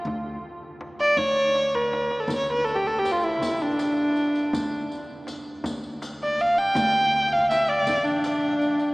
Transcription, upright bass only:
X:1
M:6/8
L:1/8
Q:3/8=54
K:none
V:1 name="Upright bass" clef=bass
D,, z2 D,,3 | D,,3 A,,,3 | D,, z2 D,,3 | D,,3 A,,,3 |]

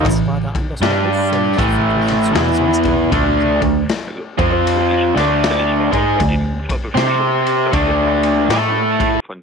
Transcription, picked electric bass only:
X:1
M:4/4
L:1/8
Q:"Swing" 1/4=78
K:Ddor
V:1 name="Picked electric bass" clef=bass
A,,, z G,,2 A,,,2 E,,2 | D,, D,, z F,,2 D,,2 ^G,, | D,, z C,2 D,,2 A,,2 |]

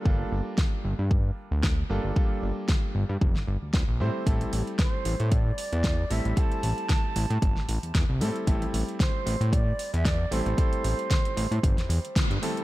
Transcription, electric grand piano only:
X:1
M:4/4
L:1/8
Q:"Swing 16ths" 1/4=114
K:Aphr
V:1 name="Electric grand piano"
[G,B,DFA]6- [G,B,DFA] [G,B,DFA] | [G,B,DFA]6- [G,B,DFA] [G,A,CEc] | [G,A,CEA]6- [G,A,CEA] [G,A,CEA] | [G,A,CEA]6- [G,A,CEA] [G,A,CEA] |
[G,A,CEA]6- [G,A,CEA] [G,A,CEA] | [G,A,CEA]6- [G,A,CEA] [G,A,CEA] |]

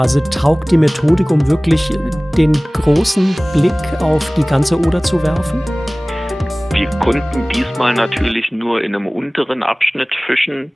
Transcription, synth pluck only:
X:1
M:4/4
L:1/8
Q:1/4=144
K:Cm
V:1 name="Synth pluck" clef=bass
E, G, E, C4 e | D, G, D, B,4- B, | E, G, E, C4 e | D, F, D, B,4 d |
E, G, E, C4 e |]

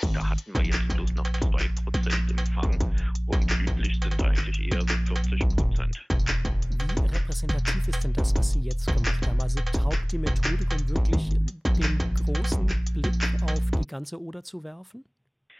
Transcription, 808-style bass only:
X:1
M:4/4
L:1/8
Q:"Swing 16ths" 1/4=173
K:D#phr
V:1 name="808-style bass" clef=bass
G,,,2 z A,,,4- A,,,- | A,,,3 A,,,4- A,,,- | A,,,3 A,,,4 G,,,- | G,,,3 A,,,3 B,,,2 |
D,,,2 z E,,,4- E,,,- | E,,,3 E,,,4- E,,,- | E,,,3 E,,,4 D,,,- | D,,,3 E,,,4 A,,, |
G,,,2 z A,,,4- A,,,- | A,,,3 A,,,4- A,,, |]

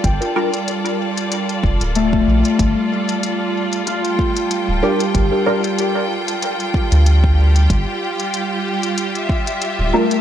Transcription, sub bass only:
X:1
M:4/4
L:1/16
Q:"Swing 16ths" 1/4=94
K:Cmix
V:1 name="Sub bass" clef=bass
G,,, z8 z F,,, D,,,3 B,,, z | G,,, z12 D,,, z2 | G,,, z8 z2 D,,4- D,, | G,,, z12 D,,, z2 |]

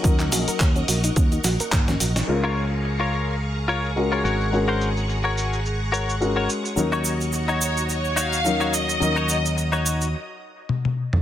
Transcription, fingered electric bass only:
X:1
M:4/4
L:1/8
Q:"Swing 16ths" 1/4=107
K:Ebm
V:1 name="Fingered electric bass" clef=bass
E,, B,,, E,, B,,, E,, B,,, E,, B,,, | D,,6- D,, A,,,- | A,,,6- A,,, z | E,,8 |
E,,4 z4 |]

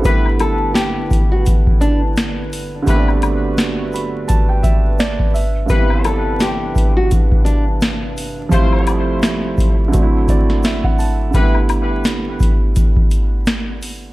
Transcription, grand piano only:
X:1
M:4/4
L:1/16
Q:"Swing 16ths" 1/4=85
K:G
V:1 name="Grand piano"
A z12 z3 | z6 b2 a g e2 d2 e2 | z16 | z8 z2 d2 e f a2 |
z16 |]
V:2 name="Grand piano"
[D,G,A,B,E]16 | [D,G,A,B,CD]12- [D,G,A,B,CD]2 z2 | [G,,D,G,B,CE]16 | [=F,G,A,CE]8 [D,^F,A,CDE]8 |
[D,G,A,B,E]16 |]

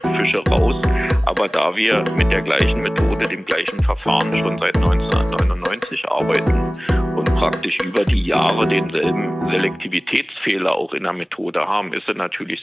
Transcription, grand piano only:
X:1
M:4/4
L:1/16
Q:"Swing 16ths" 1/4=112
K:Amix
V:1 name="Grand piano"
[E,G,B,F] z2 [E,G,B,F]3 [E,G,B,F]2 z6 [E,G,B,F]2 | [E,A,CA] z2 [E,A,CA]3 [E,A,CA]2 z6 [E,A,CA]2 | [E,A,CA] z2 [E,A,CA]3 [E,A,CA]2 z6 [E,A,CA]2 | [E,G,B,F] z2 [E,G,B,F]3 [E,G,B,F]2 z6 [E,G,B,F]2 |
[E,G,B,F] z2 [E,G,B,F]3 [E,G,B,F]2 z8 |]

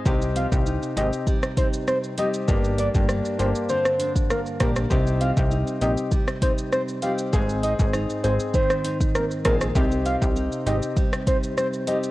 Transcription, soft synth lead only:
X:1
M:4/4
L:1/16
Q:1/4=99
K:Cm
V:1 name="Soft synth lead"
z2 f z3 e z3 c z c z e z | z2 d z3 c z c3 z B z B z | z2 f z3 e z3 c z c z f z | z2 e z3 c z c3 z B z B z |
z2 f z3 e z3 c z c z e z |]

